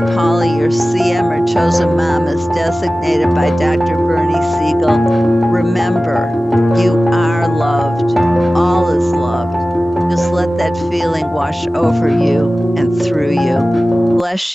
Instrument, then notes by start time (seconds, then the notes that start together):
felt piano
Already playing: A#2 G#5 F6 G#6 C#7
0.02 C#5
0.23 F4
0.41 G#5
0.61 F4
0.80 G#5
1.00 F5
1.19 G#5
1.37 F4
1.56 F2 A5
1.74 C5
1.91 F4
2.09 A5
2.30 F4
2.50 A5
2.68 F5
2.87 A5
3.06 F4
3.24 F2 A5
3.42 C5
3.61 F4
3.80 A5
3.98 F4
4.17 A5
4.34 F5
4.53 A5
4.71 F4
4.88 A#2 G#5
5.06 C#5
5.24 F4
5.42 G#5
5.60 F4
5.79 G#5
5.96 F5
6.16 G#5
6.33 F4
6.52 A#2 G#5
6.71 C#5
6.89 F4
7.06 G#5
7.25 F4
7.42 G#5
7.61 F5
7.79 G#5
7.99 F4
8.16 F2 A5
8.36 C5
8.56 F4
8.74 A5
8.93 F4
9.13 A5
9.34 F5
9.54 A5
9.75 F4
9.96 F2 A5
10.18 C5
10.38 F4
10.60 A5
10.81 F4
11.00 A5
11.22 F5
11.41 A5
11.62 F4
11.82 A#2 F5
12.02 F4
12.12 F3
12.21 C#5
12.41 F4
12.61 F#4
12.80 F4
13.00 C#5
13.18 F4
13.28 F3
13.37 G#5
13.56 A#2 F5
13.74 F4
13.91 C#5
14.10 F4